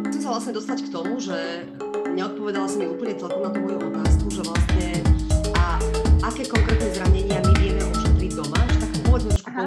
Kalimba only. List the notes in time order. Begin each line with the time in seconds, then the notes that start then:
0.05 C#4
0.69 C#4
1.05 C#4
1.30 C#5
1.44 F#4
1.80 G#4
1.94 G#4
2.05 C#4
2.55 C#4
2.69 G#4
2.80 B4
3.05 F#4
3.30 C#5
3.44 G#3
3.55 C#4
3.69 G#4
3.81 E4
3.94 G#3
4.06 D#4
4.69 D#4
5.06 D#4
5.30 D#5
5.44 G#4
5.80 A4
5.94 A4
6.05 D#4
6.55 D#4
6.69 A4
6.80 C#5
7.05 G#4
7.30 D#5
7.44 A3
7.55 D#4
7.69 A4
7.80 F#4
7.94 A3
8.05 D#4
8.69 D#4
9.05 D#4
9.30 D#5